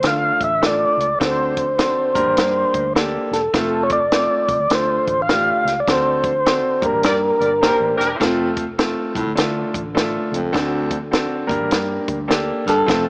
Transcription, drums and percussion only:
0.03 snare loud
0.03 closed hi-hat loud
0.41 kick medium
0.41 closed hi-hat medium
0.63 snare loud
0.63 closed hi-hat medium
1.00 closed hi-hat medium
1.21 kick loud
1.21 snare loud
1.21 closed hi-hat medium
1.57 kick medium
1.57 closed hi-hat medium
1.79 snare loud
1.79 closed hi-hat medium
2.15 kick medium
2.15 closed hi-hat medium
2.37 snare loud
2.37 closed hi-hat loud
2.74 kick medium
2.74 closed hi-hat medium
2.96 snare loud
2.96 closed hi-hat medium
3.33 snare soft
3.33 closed hi-hat medium
3.54 kick medium
3.54 snare loud
3.54 closed hi-hat medium
3.90 kick medium
3.90 closed hi-hat medium
4.12 snare loud
4.12 closed hi-hat medium
4.48 kick medium
4.48 closed hi-hat medium
4.70 snare loud
4.70 closed hi-hat medium
5.07 kick medium
5.07 closed hi-hat medium
5.29 snare loud
5.29 closed hi-hat medium
5.67 snare soft
5.67 closed hi-hat medium
5.88 kick medium
5.88 snare medium
5.88 closed hi-hat medium
6.24 kick medium
6.24 closed hi-hat medium
6.46 snare loud
6.46 closed hi-hat medium
6.82 kick medium
6.82 closed hi-hat medium
7.03 snare loud
7.03 closed hi-hat loud
7.41 closed hi-hat medium
7.63 snare loud
7.63 closed hi-hat medium
8.01 snare soft
8.01 closed hi-hat medium
8.21 kick medium
8.21 snare medium
8.21 closed hi-hat medium
8.57 kick medium
8.57 closed hi-hat medium
8.79 snare loud
8.79 closed hi-hat medium
9.15 kick medium
9.15 closed hi-hat medium
9.37 snare loud
9.37 closed hi-hat loud
9.74 kick medium
9.74 closed hi-hat medium
9.97 snare loud
9.97 closed hi-hat medium
10.34 closed hi-hat medium
10.54 kick loud
10.54 snare loud
10.54 closed hi-hat medium
10.91 kick medium
10.91 closed hi-hat medium
11.13 snare loud
11.13 closed hi-hat medium
11.49 kick medium
11.49 closed hi-hat medium
11.71 snare loud
11.71 closed hi-hat loud
12.08 kick medium
12.08 closed hi-hat medium
12.31 snare loud
12.31 closed hi-hat medium
12.67 snare soft
12.67 closed hi-hat medium
12.88 kick loud
12.88 snare medium
12.88 closed hi-hat medium

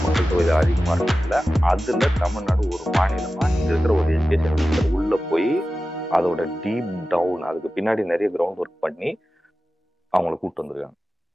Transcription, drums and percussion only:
0.07 closed hi-hat soft
0.16 kick loud
0.16 clap loud
0.16 closed hi-hat medium
0.30 closed hi-hat medium
0.39 open hi-hat medium
0.54 closed hi-hat soft
0.62 kick loud
0.62 closed hi-hat medium
0.77 closed hi-hat medium
0.86 open hi-hat loud
1.00 closed hi-hat soft
1.09 kick loud
1.09 clap loud
1.09 closed hi-hat medium
1.23 closed hi-hat medium
1.32 open hi-hat medium
1.47 closed hi-hat soft
1.55 kick loud
1.55 closed hi-hat medium
1.70 closed hi-hat medium
1.79 open hi-hat loud
2.02 kick loud
2.02 clap loud
2.02 closed hi-hat medium
2.16 kick medium
2.16 closed hi-hat medium
2.25 open hi-hat medium
2.39 closed hi-hat soft
2.48 kick loud
2.48 closed hi-hat medium
2.63 closed hi-hat medium
2.72 open hi-hat loud
2.86 closed hi-hat soft
2.95 kick loud
2.95 clap loud
2.95 closed hi-hat medium
3.09 closed hi-hat medium
3.18 open hi-hat medium
3.33 closed hi-hat soft
3.41 kick loud
3.41 crash medium
4.58 snare medium
4.72 snare medium
4.81 kick medium

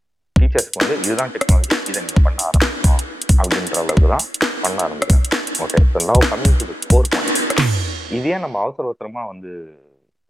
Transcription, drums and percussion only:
0.36 kick loud
0.58 open hi-hat loud
0.73 closed hi-hat medium
0.81 snare loud
1.04 open hi-hat loud
1.19 closed hi-hat medium
1.41 cross-stick medium
1.41 closed hi-hat soft
1.49 kick loud
1.49 open hi-hat loud
1.64 closed hi-hat medium
1.71 snare loud
1.86 closed hi-hat medium
1.94 open hi-hat loud
2.09 closed hi-hat medium
2.16 kick loud
2.39 open hi-hat loud
2.54 kick medium
2.54 closed hi-hat medium
2.62 snare loud
2.84 kick loud
2.84 open hi-hat loud
2.99 closed hi-hat medium
3.22 closed hi-hat soft
3.29 kick loud
3.29 open hi-hat loud
3.44 closed hi-hat medium
3.52 snare loud
3.67 closed hi-hat soft
3.74 open hi-hat loud
3.89 cross-stick medium
3.89 closed hi-hat medium
3.97 kick loud
4.19 open hi-hat loud
4.34 closed hi-hat medium
4.42 snare loud
4.65 open hi-hat loud
4.79 closed hi-hat medium
5.02 cross-stick medium
5.02 closed hi-hat soft
5.10 kick loud
5.10 open hi-hat loud
5.25 closed hi-hat medium
5.32 snare loud
5.47 closed hi-hat soft
5.55 open hi-hat loud
5.70 closed hi-hat medium
5.77 kick loud
6.00 open hi-hat loud
6.15 kick medium
6.15 closed hi-hat medium
6.22 cross-stick soft
6.22 snare loud
6.45 kick loud
6.45 open hi-hat medium
6.60 closed hi-hat medium
6.82 closed hi-hat medium
6.90 kick loud
6.90 open hi-hat loud
7.05 closed hi-hat medium
7.13 snare loud
7.28 closed hi-hat soft
7.35 open hi-hat loud
7.50 cross-stick medium
7.50 closed hi-hat medium
7.58 snare loud
7.58 floor tom loud
7.58 crash medium

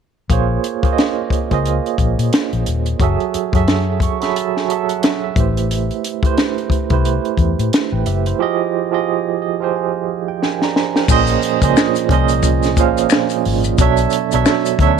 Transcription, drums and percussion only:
0.30 kick medium
0.30 closed hi-hat medium
0.64 closed hi-hat medium
0.83 kick medium
0.83 closed hi-hat soft
0.98 snare medium
0.98 closed hi-hat medium
1.30 kick medium
1.30 closed hi-hat medium
1.51 kick medium
1.51 closed hi-hat soft
1.65 closed hi-hat medium
1.86 closed hi-hat soft
1.98 kick medium
1.98 closed hi-hat medium
2.19 closed hi-hat soft
2.33 snare loud
2.33 closed hi-hat medium
2.53 closed hi-hat soft
2.66 closed hi-hat medium
2.86 closed hi-hat soft
3.00 kick medium
3.00 closed hi-hat medium
3.20 closed hi-hat soft
3.34 closed hi-hat medium
3.53 kick medium
3.53 closed hi-hat soft
3.68 snare medium
3.68 closed hi-hat medium
4.00 kick medium
4.00 closed hi-hat medium
4.22 snare soft
4.22 closed hi-hat soft
4.36 closed hi-hat medium
4.57 snare soft
4.70 closed hi-hat soft
4.89 closed hi-hat soft
5.03 snare loud
5.03 closed hi-hat medium
5.36 kick loud
5.36 closed hi-hat medium
5.57 closed hi-hat soft
5.71 closed hi-hat medium
5.91 closed hi-hat soft
6.04 closed hi-hat medium
6.23 kick medium
6.23 closed hi-hat soft
6.38 snare medium
6.38 closed hi-hat medium
6.58 closed hi-hat soft
6.70 kick medium
6.70 closed hi-hat medium
6.90 kick medium
6.90 closed hi-hat soft
7.05 closed hi-hat medium
7.25 closed hi-hat soft
7.37 kick medium
7.37 closed hi-hat soft
7.59 closed hi-hat soft
7.73 snare loud
7.73 closed hi-hat medium
8.06 closed hi-hat medium
8.26 closed hi-hat soft
10.43 snare medium
10.62 snare medium
10.76 snare medium
10.96 snare medium
11.08 kick loud
11.08 crash loud
11.08 maracas medium
11.27 closed hi-hat soft
11.27 maracas soft
11.42 closed hi-hat medium
11.42 maracas soft
11.62 kick medium
11.62 closed hi-hat medium
11.62 maracas soft
11.77 finger snap medium
11.77 snare loud
11.77 maracas medium
11.95 closed hi-hat medium
11.95 maracas soft
12.09 kick medium
12.09 closed hi-hat medium
12.29 closed hi-hat soft
12.29 maracas soft
12.43 kick medium
12.43 closed hi-hat medium
12.43 maracas medium
12.63 snare soft
12.63 closed hi-hat soft
12.63 maracas soft
12.77 kick medium
12.77 closed hi-hat medium
12.77 maracas soft
12.98 closed hi-hat medium
12.98 maracas soft
13.10 finger snap medium
13.10 snare loud
13.10 maracas medium
13.30 closed hi-hat medium
13.30 maracas soft
13.45 open hi-hat medium
13.64 closed hi-hat soft
13.64 maracas soft
13.78 kick loud
13.78 closed hi-hat medium
13.78 maracas medium
13.97 closed hi-hat soft
13.97 maracas soft
14.10 closed hi-hat medium
14.10 maracas soft
14.32 closed hi-hat medium
14.32 maracas soft
14.46 finger snap medium
14.46 snare loud
14.46 maracas medium
14.65 closed hi-hat medium
14.65 maracas soft
14.79 kick medium
14.79 closed hi-hat medium

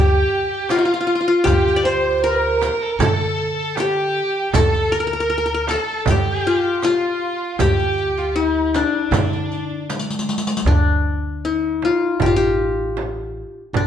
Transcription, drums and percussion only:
0.12 darbuka ka soft
0.31 darbuka ka soft
0.69 riq soft
0.69 darbuka tek medium
0.69 frame drum medium
1.45 riq medium
1.45 frame drum medium
1.45 darbuka dum medium
1.67 riq soft
1.86 riq soft
2.24 darbuka ka soft
2.62 riq soft
2.62 frame drum medium
3.00 riq medium
3.00 frame drum loud
3.00 darbuka dum medium
3.19 darbuka ka soft
3.39 darbuka ka soft
3.77 riq soft
3.77 darbuka tek medium
3.77 frame drum medium
4.54 riq medium
4.54 darbuka dum medium
4.54 frame drum loud
4.73 riq soft
4.73 darbuka ka soft
4.92 riq soft
4.92 darbuka ka soft
5.30 darbuka ka soft
5.67 riq medium
5.67 darbuka tek medium
5.67 frame drum medium
6.06 riq medium
6.06 frame drum medium
6.06 darbuka dum medium
6.26 darbuka ka soft
6.82 riq soft
6.82 darbuka tek medium
6.82 frame drum medium
7.59 riq medium
7.59 frame drum medium
7.59 darbuka dum medium
7.79 riq soft
7.98 riq soft
7.98 darbuka ka soft
8.17 riq soft
8.74 riq soft
8.74 frame drum medium
9.12 riq medium
9.12 frame drum loud
9.12 darbuka dum medium
9.33 riq soft
9.33 darbuka ka soft
9.52 riq soft
9.52 darbuka ka soft
9.90 riq medium
9.90 darbuka tek medium
9.90 frame drum medium
9.99 riq medium
10.10 riq medium
10.19 riq medium
10.29 riq medium
10.38 riq medium
10.47 riq medium
10.57 riq medium
10.66 frame drum medium
10.66 darbuka dum medium
11.82 darbuka tek medium
11.82 frame drum medium
12.20 frame drum medium
12.20 darbuka dum medium
12.40 darbuka ka soft
12.97 darbuka tek medium
12.97 frame drum medium
13.74 frame drum medium
13.74 darbuka dum medium

